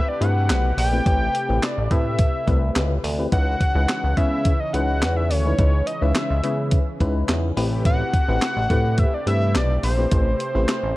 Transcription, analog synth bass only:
0, 0, Header, 1, 2, 480
1, 0, Start_track
1, 0, Tempo, 566038
1, 898, Time_signature, 4, 2, 24, 8
1, 9294, End_track
2, 0, Start_track
2, 0, Title_t, "Analog synth bass"
2, 0, Program_c, 0, 38
2, 178, Note_on_c, 0, 43, 100
2, 417, Note_on_c, 0, 35, 105
2, 430, Note_off_c, 0, 43, 0
2, 616, Note_off_c, 0, 35, 0
2, 657, Note_on_c, 0, 34, 100
2, 856, Note_off_c, 0, 34, 0
2, 899, Note_on_c, 0, 33, 99
2, 1097, Note_off_c, 0, 33, 0
2, 1264, Note_on_c, 0, 33, 94
2, 1358, Note_off_c, 0, 33, 0
2, 1506, Note_on_c, 0, 33, 99
2, 1599, Note_off_c, 0, 33, 0
2, 1617, Note_on_c, 0, 45, 110
2, 1921, Note_off_c, 0, 45, 0
2, 2098, Note_on_c, 0, 36, 102
2, 2297, Note_off_c, 0, 36, 0
2, 2335, Note_on_c, 0, 37, 97
2, 2535, Note_off_c, 0, 37, 0
2, 2576, Note_on_c, 0, 38, 105
2, 2776, Note_off_c, 0, 38, 0
2, 2817, Note_on_c, 0, 37, 90
2, 3016, Note_off_c, 0, 37, 0
2, 3181, Note_on_c, 0, 37, 106
2, 3277, Note_off_c, 0, 37, 0
2, 3423, Note_on_c, 0, 37, 108
2, 3517, Note_off_c, 0, 37, 0
2, 3535, Note_on_c, 0, 49, 103
2, 3841, Note_off_c, 0, 49, 0
2, 4016, Note_on_c, 0, 37, 100
2, 4257, Note_on_c, 0, 40, 101
2, 4270, Note_off_c, 0, 37, 0
2, 4498, Note_on_c, 0, 38, 104
2, 4511, Note_off_c, 0, 40, 0
2, 4697, Note_off_c, 0, 38, 0
2, 4737, Note_on_c, 0, 37, 104
2, 4937, Note_off_c, 0, 37, 0
2, 5105, Note_on_c, 0, 37, 104
2, 5198, Note_off_c, 0, 37, 0
2, 5345, Note_on_c, 0, 37, 100
2, 5439, Note_off_c, 0, 37, 0
2, 5459, Note_on_c, 0, 49, 98
2, 5763, Note_off_c, 0, 49, 0
2, 5939, Note_on_c, 0, 37, 95
2, 6137, Note_off_c, 0, 37, 0
2, 6180, Note_on_c, 0, 40, 110
2, 6378, Note_off_c, 0, 40, 0
2, 6419, Note_on_c, 0, 33, 102
2, 6816, Note_off_c, 0, 33, 0
2, 7025, Note_on_c, 0, 33, 97
2, 7119, Note_off_c, 0, 33, 0
2, 7264, Note_on_c, 0, 33, 97
2, 7358, Note_off_c, 0, 33, 0
2, 7377, Note_on_c, 0, 45, 108
2, 7682, Note_off_c, 0, 45, 0
2, 7857, Note_on_c, 0, 43, 103
2, 8098, Note_on_c, 0, 35, 104
2, 8111, Note_off_c, 0, 43, 0
2, 8297, Note_off_c, 0, 35, 0
2, 8339, Note_on_c, 0, 34, 98
2, 8537, Note_off_c, 0, 34, 0
2, 8578, Note_on_c, 0, 33, 98
2, 8777, Note_off_c, 0, 33, 0
2, 8946, Note_on_c, 0, 33, 92
2, 9039, Note_off_c, 0, 33, 0
2, 9186, Note_on_c, 0, 33, 110
2, 9279, Note_off_c, 0, 33, 0
2, 9294, End_track
0, 0, End_of_file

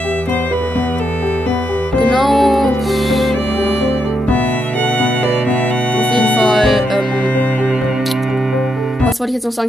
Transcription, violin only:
0, 0, Header, 1, 2, 480
1, 0, Start_track
1, 0, Tempo, 471328
1, 1964, Time_signature, 5, 2, 24, 8
1, 9291, End_track
2, 0, Start_track
2, 0, Title_t, "Violin"
2, 0, Program_c, 0, 40
2, 0, Note_on_c, 0, 76, 89
2, 248, Note_off_c, 0, 76, 0
2, 286, Note_on_c, 0, 72, 79
2, 532, Note_on_c, 0, 71, 78
2, 548, Note_off_c, 0, 72, 0
2, 1013, Note_on_c, 0, 69, 81
2, 1028, Note_off_c, 0, 71, 0
2, 1491, Note_on_c, 0, 71, 78
2, 1507, Note_off_c, 0, 69, 0
2, 1962, Note_off_c, 0, 71, 0
2, 1968, Note_on_c, 0, 72, 83
2, 2301, Note_off_c, 0, 72, 0
2, 2331, Note_on_c, 0, 69, 71
2, 2683, Note_on_c, 0, 71, 75
2, 2699, Note_off_c, 0, 69, 0
2, 2912, Note_off_c, 0, 71, 0
2, 2918, Note_on_c, 0, 72, 77
2, 3402, Note_on_c, 0, 74, 82
2, 3417, Note_off_c, 0, 72, 0
2, 4123, Note_off_c, 0, 74, 0
2, 4359, Note_on_c, 0, 76, 88
2, 4808, Note_off_c, 0, 76, 0
2, 4843, Note_on_c, 0, 78, 91
2, 5329, Note_on_c, 0, 74, 83
2, 5344, Note_off_c, 0, 78, 0
2, 5566, Note_off_c, 0, 74, 0
2, 5572, Note_on_c, 0, 76, 85
2, 5807, Note_on_c, 0, 78, 104
2, 5822, Note_off_c, 0, 76, 0
2, 6782, Note_on_c, 0, 74, 84
2, 6798, Note_off_c, 0, 78, 0
2, 7005, Note_off_c, 0, 74, 0
2, 7011, Note_on_c, 0, 72, 73
2, 8407, Note_off_c, 0, 72, 0
2, 9172, Note_on_c, 0, 76, 78
2, 9291, Note_off_c, 0, 76, 0
2, 9291, End_track
0, 0, End_of_file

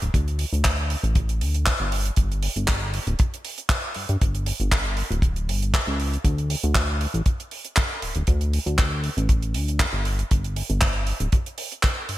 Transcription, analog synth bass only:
0, 0, Header, 1, 2, 480
1, 0, Start_track
1, 0, Tempo, 508475
1, 135, Time_signature, 4, 2, 24, 8
1, 11493, End_track
2, 0, Start_track
2, 0, Title_t, "Analog synth bass"
2, 0, Program_c, 0, 38
2, 21, Note_on_c, 0, 26, 82
2, 94, Note_off_c, 0, 26, 0
2, 130, Note_on_c, 0, 38, 96
2, 427, Note_off_c, 0, 38, 0
2, 497, Note_on_c, 0, 38, 96
2, 907, Note_off_c, 0, 38, 0
2, 977, Note_on_c, 0, 33, 99
2, 1331, Note_on_c, 0, 38, 80
2, 1345, Note_off_c, 0, 33, 0
2, 1627, Note_off_c, 0, 38, 0
2, 1699, Note_on_c, 0, 31, 99
2, 1989, Note_off_c, 0, 31, 0
2, 2050, Note_on_c, 0, 31, 95
2, 2347, Note_off_c, 0, 31, 0
2, 2418, Note_on_c, 0, 31, 96
2, 2828, Note_off_c, 0, 31, 0
2, 2899, Note_on_c, 0, 26, 99
2, 2974, Note_off_c, 0, 26, 0
2, 3738, Note_on_c, 0, 43, 42
2, 3837, Note_off_c, 0, 43, 0
2, 3863, Note_on_c, 0, 43, 81
2, 3936, Note_off_c, 0, 43, 0
2, 3979, Note_on_c, 0, 31, 99
2, 4271, Note_off_c, 0, 31, 0
2, 4341, Note_on_c, 0, 31, 97
2, 4749, Note_off_c, 0, 31, 0
2, 4819, Note_on_c, 0, 26, 97
2, 5174, Note_on_c, 0, 31, 82
2, 5188, Note_off_c, 0, 26, 0
2, 5468, Note_off_c, 0, 31, 0
2, 5544, Note_on_c, 0, 37, 95
2, 5831, Note_off_c, 0, 37, 0
2, 5894, Note_on_c, 0, 38, 96
2, 6189, Note_off_c, 0, 38, 0
2, 6265, Note_on_c, 0, 38, 96
2, 6671, Note_off_c, 0, 38, 0
2, 6740, Note_on_c, 0, 33, 95
2, 6814, Note_off_c, 0, 33, 0
2, 7574, Note_on_c, 0, 26, 42
2, 7676, Note_off_c, 0, 26, 0
2, 7701, Note_on_c, 0, 26, 82
2, 7774, Note_off_c, 0, 26, 0
2, 7814, Note_on_c, 0, 38, 95
2, 8109, Note_off_c, 0, 38, 0
2, 8177, Note_on_c, 0, 38, 97
2, 8587, Note_off_c, 0, 38, 0
2, 8657, Note_on_c, 0, 33, 98
2, 9010, Note_on_c, 0, 38, 82
2, 9025, Note_off_c, 0, 33, 0
2, 9307, Note_off_c, 0, 38, 0
2, 9372, Note_on_c, 0, 31, 93
2, 9666, Note_off_c, 0, 31, 0
2, 9736, Note_on_c, 0, 31, 96
2, 10030, Note_off_c, 0, 31, 0
2, 10097, Note_on_c, 0, 31, 99
2, 10507, Note_off_c, 0, 31, 0
2, 10576, Note_on_c, 0, 26, 99
2, 10652, Note_off_c, 0, 26, 0
2, 11413, Note_on_c, 0, 43, 42
2, 11493, Note_off_c, 0, 43, 0
2, 11493, End_track
0, 0, End_of_file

